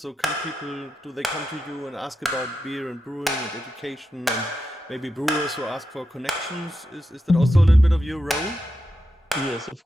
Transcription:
0.24 finger snap loud
1.25 finger snap loud
2.26 finger snap loud
3.27 finger snap loud
4.27 finger snap loud
5.28 finger snap loud
6.29 finger snap loud
7.30 high tom medium
7.42 mid tom medium
7.55 mid tom medium
7.68 floor tom medium
8.31 finger snap loud
9.32 finger snap loud

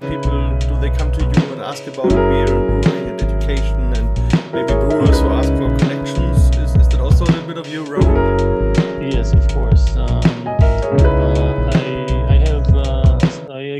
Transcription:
0.00 2.03 C#3 medium
0.00 2.04 C#4 medium
0.00 2.06 D#4 medium
0.00 2.07 E4 medium
0.00 2.11 G#4 medium
0.00 2.09 B4 medium
0.00 2.10 C#5 medium
0.09 muted fingered electric bass stroke soft
0.23 1.15 B1 medium
0.23 closed hi-hat medium
0.61 closed hi-hat medium
0.99 closed hi-hat medium
1.20 1.33 B1 medium
1.20 closed hi-hat soft
1.34 snare loud
1.34 closed hi-hat medium
1.72 open hi-hat soft
1.94 closed hi-hat soft
2.04 4.99 F#3 medium
2.04 5.00 C#4 medium
2.10 2.59 F#1 loud
2.10 3.91 E4 medium
2.10 3.93 G#4 medium
2.10 closed hi-hat medium
2.16 3.94 A#4 medium
2.47 closed hi-hat medium
2.68 2.81 G#1 medium
2.83 snare loud
2.83 closed hi-hat medium
3.05 muted fingered electric bass stroke soft
3.19 4.12 G#1 medium
3.19 closed hi-hat medium
3.41 closed hi-hat soft
3.57 closed hi-hat medium
3.95 closed hi-hat medium
4.16 4.29 A#1 medium
4.16 closed hi-hat soft
4.30 snare loud
4.30 closed hi-hat medium
4.53 4.68 E4 medium
4.53 4.68 A#4 medium
4.68 4.87 G#1 medium
4.68 4.89 G#4 medium
4.68 4.89 C#5 medium
4.68 closed hi-hat medium
4.90 5.26 A#4 medium
4.90 5.25 E5 medium
4.90 closed hi-hat soft
5.00 7.95 C#3 medium
5.00 7.96 C#4 medium
5.05 5.55 C#2 loud
5.05 7.98 D#4 medium
5.05 8.00 E4 medium
5.05 kick loud
5.05 closed hi-hat medium
5.13 8.01 B4 medium
5.43 closed hi-hat medium
5.65 5.78 A#1 medium
5.79 snare loud
5.79 closed hi-hat medium
6.01 muted fingered electric bass stroke soft
6.15 7.08 B1 medium
6.15 closed hi-hat medium
6.37 kick medium
6.53 closed hi-hat medium
6.75 kick medium
6.91 closed hi-hat medium
7.10 7.25 B1 medium
7.10 kick medium
7.10 closed hi-hat soft
7.26 snare loud
7.26 closed hi-hat medium
7.64 open hi-hat soft
7.86 closed hi-hat soft
7.96 10.54 F#3 medium
7.96 10.56 C#4 medium
8.01 8.51 F#1 loud
8.01 10.57 E4 medium
8.01 kick loud
8.01 closed hi-hat medium
8.06 9.85 G#4 medium
8.06 8.13 A4 medium
8.15 9.90 A#4 medium
8.39 closed hi-hat medium
8.60 8.74 G#1 medium
8.75 snare loud
8.75 closed hi-hat medium
8.97 muted fingered electric bass stroke soft
9.11 10.04 G#1 medium
9.11 closed hi-hat medium
9.33 kick medium
9.49 closed hi-hat medium
9.72 kick medium
9.87 closed hi-hat medium
10.08 10.22 A#1 medium
10.08 closed hi-hat soft
10.22 snare loud
10.22 closed hi-hat medium
10.46 10.61 D#5 medium
10.46 10.61 G#5 medium
10.59 10.78 G#1 medium
10.59 10.81 A#4 medium
10.59 10.81 E5 medium
10.59 kick medium
10.59 open hi-hat soft
10.82 11.18 G#4 medium
10.82 11.17 C#5 medium
10.82 closed hi-hat soft
10.91 13.48 C#3 medium
10.91 13.48 C#4 medium
10.98 11.48 C#2 loud
10.98 13.48 D#4 medium
10.98 13.48 E4 medium
10.98 kick loud
10.98 closed hi-hat medium
11.04 13.48 B4 medium
11.35 closed hi-hat medium
11.58 11.71 A#1 medium
11.72 snare loud
11.72 closed hi-hat medium
11.95 muted fingered electric bass stroke soft
12.08 13.00 B1 medium
12.08 closed hi-hat medium
12.30 kick medium
12.46 closed hi-hat medium
12.69 kick medium
12.84 closed hi-hat medium
13.04 13.18 B1 medium
13.04 kick medium
13.04 closed hi-hat soft
13.20 snare loud
13.20 closed hi-hat medium

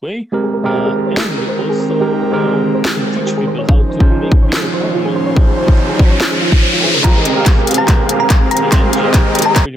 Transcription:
0.32 6.79 D#3 medium
0.32 0.62 G#3 medium
0.32 7.00 G#3 medium
0.32 0.62 C4 medium
0.32 3.45 C4 medium
0.32 3.45 G4 medium
0.32 0.38 G4 medium
0.32 0.62 G4 medium
0.32 3.45 A#4 medium
0.32 0.63 A#4 medium
0.44 0.47 G#4 medium
0.54 0.61 A#4 medium
0.64 0.74 G#3 medium
0.64 0.75 C4 medium
0.64 0.75 G4 medium
0.64 0.75 A#4 medium
0.64 0.72 C5 medium
0.75 0.78 G4 medium
0.86 0.93 G#4 medium
0.96 0.99 A#4 medium
1.07 1.09 C5 medium
1.17 1.22 G4 medium
1.17 snare loud
1.28 1.30 G#4 medium
1.38 1.45 A#4 medium
1.49 1.56 C5 medium
1.59 1.62 G4 medium
1.70 1.77 G#4 loud
1.80 1.83 A#4 medium
1.91 1.93 C5 medium
2.00 2.29 G#3 medium
2.00 2.30 C4 medium
2.00 2.06 G4 medium
2.00 2.30 G4 medium
2.00 2.30 A#4 medium
2.12 2.14 G#4 medium
2.22 2.29 A#4 medium
2.32 2.42 G#3 medium
2.32 2.42 C4 medium
2.32 2.43 G4 medium
2.32 2.43 A#4 medium
2.32 2.40 C5 medium
2.43 2.46 G4 medium
2.54 2.61 G#4 medium
2.64 2.67 A#4 medium
2.74 2.77 C5 medium
2.85 2.90 G4 medium
2.85 snare loud
2.95 2.98 G#4 medium
3.06 3.13 A#4 medium
3.16 3.23 C5 medium
3.27 3.30 G4 medium
3.37 3.44 G#4 loud
3.48 6.80 C#4 medium
3.48 6.80 F4 medium
3.48 3.51 C5 medium
3.48 6.80 C5 medium
3.58 3.61 C#5 medium
3.68 3.97 F3 medium
3.68 3.98 C#4 medium
3.68 3.98 D#4 medium
3.68 3.74 F4 medium
3.68 3.98 C5 medium
3.68 kick loud
3.68 riser medium
3.79 3.82 G#4 medium
3.90 3.97 C5 medium
3.99 4.10 F3 medium
3.99 4.10 C#4 medium
3.99 4.11 D#4 medium
3.99 4.11 C5 medium
3.99 4.07 C#5 medium
3.99 kick medium
4.11 4.14 F4 medium
4.21 4.28 G#4 medium
4.32 4.35 C5 medium
4.32 kick loud
4.42 4.45 C#5 medium
4.53 4.57 F4 medium
4.53 snare loud
4.63 4.66 G#4 medium
4.74 4.81 C5 medium
4.84 4.91 C#5 medium
4.95 4.98 F4 medium
5.05 5.12 G#4 loud
5.16 5.18 C5 medium
5.26 5.29 C#5 medium
5.35 5.65 F3 medium
5.35 5.65 C#4 medium
5.35 5.66 D#4 medium
5.35 5.41 F4 medium
5.35 5.66 C5 medium
5.35 kick loud
5.47 5.50 G#4 medium
5.57 5.65 C5 medium
5.67 5.78 F3 medium
5.67 5.78 C#4 medium
5.67 5.78 D#4 medium
5.67 5.79 C5 medium
5.67 5.75 C#5 medium
5.67 kick medium
5.78 5.81 F4 medium
5.89 5.96 G#4 medium
5.99 6.02 C5 medium
5.99 kick loud
6.10 6.13 C#5 medium
6.20 6.25 F4 medium
6.20 snare loud
6.31 6.34 G#4 medium
6.41 6.46 F4 medium
6.52 6.59 C#5 medium
6.52 kick medium
6.62 6.70 C5 medium
6.73 6.78 F4 medium
6.83 6.91 G#4 medium
6.94 6.97 A#4 medium
7.03 9.66 D#3 medium
7.03 7.33 G#3 medium
7.03 9.66 G#3 medium
7.03 7.33 C4 medium
7.03 9.66 C4 medium
7.03 7.33 C4 medium
7.03 7.33 G4 medium
7.03 7.34 G4 medium
7.03 7.33 G#4 medium
7.03 9.66 A#4 medium
7.03 7.33 A#4 medium
7.03 7.34 A#4 medium
7.03 7.33 D#5 loud
7.03 9.66 G5 medium
7.03 7.36 A#5 medium
7.03 kick medium
7.03 clap soft
7.03 closed hi-hat medium
7.03 riser medium
7.25 closed hi-hat medium
7.35 7.46 G#3 medium
7.35 7.46 C4 medium
7.35 8.70 C4 medium
7.35 8.70 G4 medium
7.35 7.46 G4 medium
7.35 8.70 G#4 medium
7.35 8.70 A#4 medium
7.35 7.47 A#4 loud
7.35 8.70 F5 medium
7.46 kick loud
7.46 clap soft
7.46 closed hi-hat medium
7.67 closed hi-hat medium
7.71 closed hi-hat medium
7.74 7.95 A#5 medium
7.74 closed hi-hat medium
7.88 kick medium
7.88 clap medium
7.88 closed hi-hat medium
8.09 closed hi-hat medium
8.20 8.49 A#5 medium
8.30 kick loud
8.30 clap medium
8.30 closed hi-hat medium
8.51 8.68 A#5 medium
8.51 closed hi-hat soft
8.57 closed hi-hat medium
8.71 9.01 G#3 medium
8.71 9.01 C4 medium
8.71 9.01 C4 loud
8.71 9.01 G4 medium
8.71 9.02 A#4 medium
8.71 8.89 C6 medium
8.71 kick medium
8.71 clap medium
8.71 closed hi-hat medium
8.93 closed hi-hat medium
9.03 9.13 G#3 medium
9.03 9.14 C4 medium
9.03 9.66 C4 medium
9.03 9.66 G4 medium
9.03 9.14 G4 medium
9.03 9.66 G#4 medium
9.03 9.66 A#4 medium
9.03 9.14 A#4 loud
9.03 9.66 D#5 medium
9.14 kick loud
9.14 clap medium
9.14 closed hi-hat medium
9.35 closed hi-hat medium
9.39 closed hi-hat medium
9.42 9.54 A#5 medium
9.42 closed hi-hat medium
9.56 9.63 A#5 medium
9.56 kick loud
9.56 clap medium
9.56 closed hi-hat medium

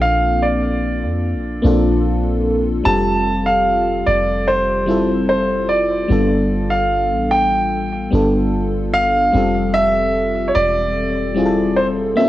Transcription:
0.00 1.05 A#1 loud
0.00 0.69 A#3 medium
0.00 0.69 C4 medium
0.00 0.70 D4 medium
0.00 0.70 F4 medium
0.00 0.74 A4 medium
0.00 0.43 F5 medium
0.42 2.00 D5 medium
1.03 1.35 F2 loud
1.34 1.62 A#1 loud
1.62 2.82 A#1 loud
1.62 2.75 A#3 medium
1.62 2.75 C4 medium
1.62 2.76 D4 medium
1.62 2.76 F4 medium
1.67 2.77 A4 medium
2.84 4.03 F1 loud
2.84 4.34 G3 medium
2.84 4.34 C4 medium
2.84 4.35 F4 medium
2.84 4.35 G4 medium
2.84 3.48 A5 loud
2.88 4.36 A4 medium
3.46 4.09 F5 medium
4.06 6.06 F1 medium
4.06 4.48 D5 medium
4.48 5.25 C5 medium
4.86 5.99 G3 medium
4.86 6.00 C4 medium
4.86 6.00 E4 medium
4.86 6.01 F4 medium
4.91 6.01 A4 medium
5.29 5.66 C5 medium
5.69 6.73 D5 medium
6.08 7.13 G1 loud
6.08 7.58 G3 medium
6.08 7.59 B3 medium
6.08 7.59 D4 medium
6.08 7.60 F4 medium
6.12 7.60 A4 medium
6.70 7.33 F5 medium
7.11 8.09 A1 loud
7.31 8.08 G5 medium
8.10 9.30 G1 medium
8.10 9.23 G3 medium
8.10 9.24 B3 medium
8.10 9.24 D4 medium
8.10 9.25 F4 medium
8.15 9.26 A4 medium
8.93 9.77 F5 loud
9.32 10.52 F1 loud
9.32 10.82 G3 medium
9.32 10.83 C4 medium
9.32 10.84 F4 medium
9.32 10.83 G4 medium
9.37 10.85 A4 medium
9.74 10.50 E5 loud
10.48 10.55 C#5 medium
10.55 12.14 E1 medium
10.55 11.81 D5 loud
11.35 12.17 G3 medium
11.35 12.16 C4 medium
11.35 12.18 E4 medium
11.35 12.18 F4 medium
11.39 11.44 G#4 medium
11.46 12.19 A4 medium
11.77 11.86 C5 medium
12.16 12.29 A#3 medium
12.16 12.29 C4 medium
12.16 12.24 C#4 medium
12.16 12.29 F4 medium
12.16 12.29 E5 medium
12.20 12.29 A4 medium
12.24 12.29 D4 medium

